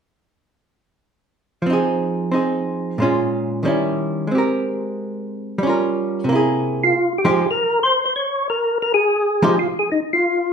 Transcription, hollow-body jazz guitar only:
1.62 2.96 F3 soft
1.66 2.30 C4 soft
1.66 2.32 D#4 medium
1.73 2.33 G#4 medium
2.32 2.98 C4 soft
2.32 2.99 D#4 soft
2.32 2.99 G#4 soft
2.98 3.64 A#2 soft
2.98 3.64 G#3 soft
2.98 3.64 C#4 medium
3.03 3.66 F4 medium
3.63 4.29 D#3 soft
3.63 4.27 G3 soft
3.63 4.31 C#4 soft
3.67 4.32 E4 soft
4.27 5.58 G#3 soft
4.31 5.62 C4 soft
4.31 5.64 G4 soft
4.38 5.66 A#4 medium
5.58 6.26 G3 soft
5.63 6.28 C#4 medium
5.63 6.30 F4 medium
5.69 6.31 A#4 soft
6.24 6.92 C3 soft
6.29 6.94 A#3 medium
6.29 6.96 E4 medium
6.35 6.97 G#4 medium
7.25 7.44 F3 medium
7.25 7.44 G#3 medium
7.25 7.45 D#4 medium
7.25 7.45 G4 medium
9.42 9.54 F3 medium
9.42 9.54 G#3 medium
9.42 9.54 D#4 medium
9.42 9.55 G4 medium

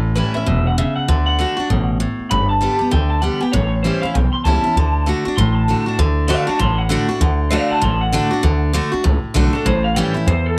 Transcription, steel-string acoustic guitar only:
0.00 0.45 A2 medium
0.15 0.34 E3 medium
0.15 0.34 G3 medium
0.15 0.34 C#4 medium
0.15 0.33 E4 medium
0.34 0.47 C#4 medium
0.34 0.46 E4 medium
0.46 0.76 B2 medium
0.78 1.07 C#3 medium
1.08 1.37 D3 medium
1.39 1.56 D3 medium
1.39 1.57 A3 medium
1.39 1.57 D4 medium
1.39 1.55 F#4 medium
1.57 1.70 D4 soft
1.57 1.69 F#4 medium
1.70 1.99 B2 medium
2.00 2.29 A2 medium
2.31 2.90 G2 medium
2.61 2.79 D3 medium
2.61 2.79 G3 medium
2.61 2.80 B3 medium
2.61 2.78 G4 medium
2.79 2.92 B3 soft
2.79 2.91 G4 medium
2.91 3.21 D3 medium
3.22 3.40 D3 medium
3.22 3.41 G3 medium
3.22 3.41 B3 medium
3.22 3.39 G4 medium
3.41 3.53 B3 soft
3.41 3.53 G4 medium
3.53 4.12 A2 medium
3.84 4.02 E3 medium
3.84 4.02 G3 medium
3.84 4.03 C#4 medium
3.84 4.02 E4 medium
4.03 4.16 C#4 medium
4.03 4.14 E4 medium
4.15 4.74 E2 medium
4.45 4.63 E3 medium
4.45 4.64 G3 medium
4.45 4.64 C#4 medium
4.45 4.62 E4 medium
4.64 4.77 C#4 soft
4.64 4.75 E4 medium
4.77 5.05 D3 medium
5.06 5.24 D3 medium
5.06 5.25 A3 medium
5.06 5.25 D4 medium
5.06 5.24 F#4 medium
5.25 5.38 D4 medium
5.25 5.37 F#4 medium
5.38 5.97 A2 medium
5.68 5.86 D3 medium
5.68 5.86 A3 medium
5.68 5.87 D4 medium
5.68 5.85 F#4 medium
5.86 5.99 D4 soft
5.86 5.98 F#4 medium
5.99 6.27 D3 loud
6.28 6.47 D3 medium
6.28 6.47 A3 medium
6.28 6.47 D4 loud
6.28 6.46 F#4 loud
6.47 6.60 D4 medium
6.47 6.59 F#4 medium
6.59 7.18 A2 medium
6.89 7.08 D3 medium
6.89 7.08 A3 medium
6.89 7.09 D4 loud
6.89 7.07 F#4 loud
7.09 7.22 D4 soft
7.09 7.20 F#4 medium
7.21 7.49 D3 medium
7.51 7.81 D3 medium
7.51 7.81 A3 medium
7.51 7.82 D4 loud
7.51 7.82 F#4 loud
7.82 8.41 A2 medium
8.12 8.31 D3 medium
8.12 8.31 A3 medium
8.12 8.31 D4 loud
8.12 8.30 F#4 loud
8.31 8.44 D4 medium
8.31 8.43 F#4 medium
8.43 8.72 D3 loud
8.73 8.92 D3 medium
8.73 8.92 A3 loud
8.73 8.92 D4 medium
8.73 8.91 F#4 loud
8.92 9.05 D4 soft
8.92 9.04 F#4 medium
9.04 9.63 A2 medium
9.34 9.53 D3 medium
9.34 9.53 A3 medium
9.34 9.53 D4 medium
9.34 9.52 F#4 loud
9.53 9.66 D4 soft
9.53 9.65 F#4 medium
9.66 10.25 A2 medium
9.96 10.14 E3 loud
9.96 10.15 G3 loud
9.96 10.15 C#4 loud
9.96 10.13 E4 medium
10.14 10.27 C#4 medium
10.14 10.26 E4 medium
10.28 10.58 E2 medium

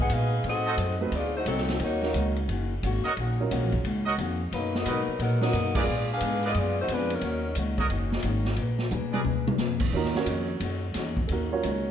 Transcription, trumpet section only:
0.66 0.74 F#4 medium
0.66 0.74 A4 medium
0.66 0.74 C5 medium
0.66 0.74 D#5 medium
3.04 3.12 F#4 medium
3.04 3.12 A#4 medium
3.04 3.12 C#5 medium
3.04 3.12 D#5 loud
4.05 4.13 F#4 medium
4.05 4.14 A#4 medium
4.05 4.13 C#5 medium
4.05 4.14 D#5 medium
4.84 5.00 F#4 medium
4.84 5.00 A#4 medium
4.84 4.99 B4 medium
4.84 5.00 D#5 medium
5.75 5.83 G#4 medium
5.75 5.83 A#4 medium
5.75 5.83 B4 medium
5.75 5.83 D5 medium
6.43 6.51 G#4 medium
6.43 6.51 A#4 medium
6.43 6.51 B4 medium
6.43 6.52 D5 medium
7.78 7.86 F#4 medium
7.78 7.86 A#4 medium
7.78 7.86 C#5 medium
7.78 7.86 D#5 medium
9.12 9.21 G#4 medium
9.12 9.21 A#4 medium
9.12 9.21 B4 medium
9.12 9.21 D5 medium

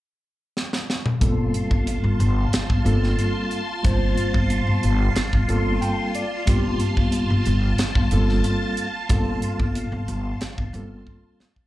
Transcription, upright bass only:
1.21 1.49 G1 medium
1.71 1.98 G1 medium
2.04 2.17 G1 medium
2.20 2.47 G1 medium
2.53 muted upright bass stroke soft
2.69 2.83 G1 medium
2.85 3.13 G1 medium
3.85 4.12 G1 medium
4.34 4.61 G1 medium
4.67 4.80 G1 medium
4.84 5.11 G1 medium
5.17 muted upright bass stroke soft
5.33 5.46 G1 medium
5.48 5.76 G1 medium
6.47 6.75 G1 medium
6.97 7.24 G1 medium
7.30 7.43 G1 medium
7.47 7.73 G1 medium
7.79 muted upright bass stroke soft
7.95 8.09 G1 medium
8.12 8.39 G1 medium
9.10 9.37 G1 medium
9.59 9.86 G1 medium
9.92 10.05 G1 medium
10.08 10.35 G1 medium
10.40 muted upright bass stroke soft
10.58 10.71 G1 medium
10.73 11.00 G1 medium

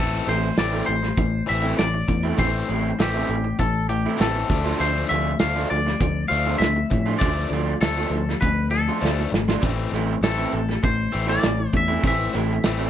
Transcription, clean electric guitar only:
0.00 0.29 A4 medium
0.29 0.56 C5 medium
0.59 0.86 D5 medium
0.86 1.48 C5 medium
1.49 1.78 E5 medium
1.79 2.39 D5 medium
2.39 3.01 C5 medium
3.01 3.59 G4 medium
3.60 3.89 A4 medium
3.89 4.20 G4 medium
4.22 4.83 A4 medium
4.81 5.09 C5 medium
5.09 5.39 E5 medium
5.40 5.70 F5 medium
5.70 6.28 D5 medium
6.28 6.58 F5 medium
6.59 7.18 E5 medium
7.19 7.81 D5 medium
7.81 8.40 A4 medium
8.41 8.71 B4 medium
8.71 9.28 A4 medium
10.24 10.84 A4 medium
10.84 11.26 C5 medium
11.29 11.76 D5 medium
11.77 12.06 E5 medium
12.07 12.90 E5 medium

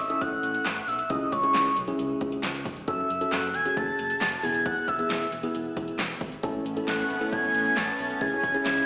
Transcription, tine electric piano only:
0.10 0.64 C#4 medium
0.10 0.64 E4 medium
0.10 0.64 A4 medium
1.10 1.30 C#4 medium
1.10 1.30 E4 medium
1.10 1.30 G#4 medium
1.43 1.70 C#4 medium
1.43 1.70 E4 medium
1.43 1.70 G#4 medium
1.88 2.42 C#4 medium
1.88 2.42 E4 medium
1.88 2.42 G#4 loud
2.88 3.08 C#4 medium
2.88 3.08 F#4 medium
2.88 3.08 A4 medium
3.21 3.48 C#4 medium
3.21 3.48 F#4 medium
3.21 3.48 A4 medium
3.66 4.19 C#4 medium
3.66 4.19 F#4 medium
3.66 4.19 G#4 medium
4.43 4.88 B3 medium
4.43 4.88 E4 medium
4.43 4.88 G#4 medium
4.99 5.26 B3 medium
4.99 5.26 E4 medium
4.99 5.26 G#4 medium
5.43 5.97 B3 medium
5.43 5.97 E4 medium
5.43 5.97 G#4 loud
6.43 6.63 C#4 medium
6.43 6.63 E4 medium
6.43 6.63 A4 loud
6.77 7.04 C#4 medium
6.77 7.04 E4 medium
6.77 7.04 A4 medium
7.21 7.75 C#4 medium
7.21 7.75 E4 medium
7.21 7.75 A4 medium
8.21 8.41 C#4 medium
8.21 8.41 E4 medium
8.21 8.41 G#4 medium
8.54 8.81 C#4 medium
8.54 8.81 E4 medium
8.54 8.81 G#4 medium

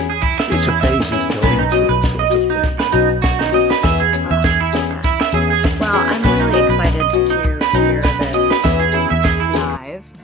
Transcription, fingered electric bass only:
0.00 0.38 E2 medium
0.52 1.30 E2 medium
1.43 1.83 B1 medium
1.89 2.79 B1 medium
2.94 3.72 B1 medium
3.84 4.24 E2 medium
4.30 5.20 E2 medium
5.33 6.11 E2 medium
6.24 6.64 B1 medium
6.69 7.60 B1 medium
7.73 8.52 B1 medium
8.65 9.05 E2 medium
9.11 9.77 E2 medium

